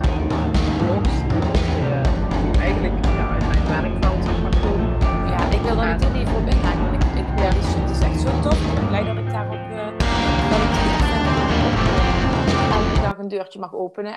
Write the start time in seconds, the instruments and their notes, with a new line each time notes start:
0.04 fingered electric bass D#2, clean electric guitar D#3, kick, floor tom
0.30 fingered electric bass D#2, clean electric guitar A#3, floor tom, mid tom
0.55 fingered electric bass D#2, clean electric guitar D#3, kick, snare
0.68 floor tom
0.80 fingered electric bass G2, clean electric guitar A#3, mid tom
1.05 fingered electric bass C2, clean electric guitar C3, kick, floor tom
1.30 fingered electric bass F2, clean electric guitar C4, mid tom
1.42 floor tom
1.55 fingered electric bass E2, clean electric guitar E3, kick, snare
1.68 floor tom
1.81 fingered electric bass C3, clean electric guitar G3
2.05 fingered electric bass G1, clean electric guitar G2, kick, floor tom
2.31 fingered electric bass G1, clean electric guitar D3, floor tom
2.54 fingered electric bass G1, clean electric guitar G3, kick
2.67 floor tom
2.82 fingered electric bass G1, clean electric guitar A#3
3.04 fingered electric bass G1, clean electric guitar G4, kick, floor tom
3.30 fingered electric bass G1, clean electric guitar D4
3.41 floor tom
3.54 fingered electric bass D#2, clean electric guitar G3, kick
3.66 floor tom
3.79 fingered electric bass F1, clean electric guitar F3
4.03 fingered electric bass F1, clean electric guitar F3, kick, floor tom
4.26 fingered electric bass F1, clean electric guitar A3, floor tom
4.53 fingered electric bass F1, clean electric guitar F3, kick
4.63 floor tom
4.78 fingered electric bass A#1, clean electric guitar A3
5.01 fingered electric bass F1, clean electric guitar G4, kick, floor tom
5.29 fingered electric bass A#1, clean electric guitar C4
5.39 floor tom
5.52 fingered electric bass A1, clean electric guitar F3, kick
5.64 floor tom
5.78 fingered electric bass G1, clean electric guitar G2
6.02 fingered electric bass G1, clean electric guitar G2, kick, floor tom
6.27 fingered electric bass G1, clean electric guitar D3, floor tom
6.52 fingered electric bass G1, clean electric guitar G3, kick
6.64 floor tom
6.78 fingered electric bass G1, clean electric guitar A#3
7.01 fingered electric bass C2, clean electric guitar C3, kick, floor tom
7.28 fingered electric bass C2, clean electric guitar C4
7.38 floor tom
7.52 fingered electric bass F2, clean electric guitar E3, kick
7.64 floor tom
7.77 fingered electric bass C2, clean electric guitar G3
8.02 fingered electric bass D#2, clean electric guitar D#3, kick, floor tom
8.27 fingered electric bass D#2, clean electric guitar A#3, floor tom, mid tom
8.51 fingered electric bass D#2, clean electric guitar D#3, kick, snare
8.64 floor tom
8.77 fingered electric bass G2, clean electric guitar A#3, mid tom
9.02 clean electric guitar F3
9.27 clean electric guitar C4
9.52 clean electric guitar F3
9.77 clean electric guitar A3
10.00 fingered electric bass G1, distorted electric guitar G2 D3 G3, clean electric guitar G2 D3 G3 A#3 D4, lead electric guitar A#3, kick, floor tom, crash
10.04 clean electric guitar G4, lead electric guitar A#4
10.12 floor tom
10.26 fingered electric bass C2, distorted electric guitar G2 D3, floor tom
10.39 floor tom
10.49 fingered electric bass G1, clean electric guitar G2 D3 G3 A#3 D4 G4, distorted electric guitar G2 D3, snare
10.62 floor tom
10.73 fingered electric bass G1, distorted electric guitar G2 D3 G3, clean electric guitar A#3 D4 G4, lead electric guitar D#4, floor tom
10.78 clean electric guitar G3, lead electric guitar D#5
11.00 fingered electric bass D2, distorted electric guitar G2 D3, lead electric guitar D4 D5, kick, floor tom
11.24 distorted electric guitar G2 D3, clean electric guitar G3 A#3 D4 G4, lead electric guitar C4 C5, floor tom
11.37 floor tom
11.48 fingered electric bass D#2, distorted electric guitar G2 D3 G3, clean electric guitar G3 A#3 D4 G4, lead electric guitar A#3 A#4
11.61 mid tom
11.73 fingered electric bass F1, distorted electric guitar F2 C3 F3, lead electric guitar A3 A4, clean electric guitar A3 C4 G4, mid tom
11.78 clean electric guitar F3
11.86 lead electric guitar A#3 A#4, floor tom, mid tom
11.97 fingered electric bass F1, distorted electric guitar F2 C3 F3, clean electric guitar F3 A3 C4, lead electric guitar C4 C5, kick, floor tom
12.02 clean electric guitar G4
12.10 floor tom
12.22 distorted electric guitar F2 C3, floor tom
12.33 floor tom
12.47 fingered electric bass F2, distorted electric guitar F2 C3, clean electric guitar F3 A3 C4 G4, snare
12.58 floor tom
12.71 fingered electric bass F1, distorted electric guitar F2 C3 F3, clean electric guitar C4 G4, floor tom
12.76 clean electric guitar A3
12.95 fingered electric bass A#1, distorted electric guitar F2 C3, kick, floor tom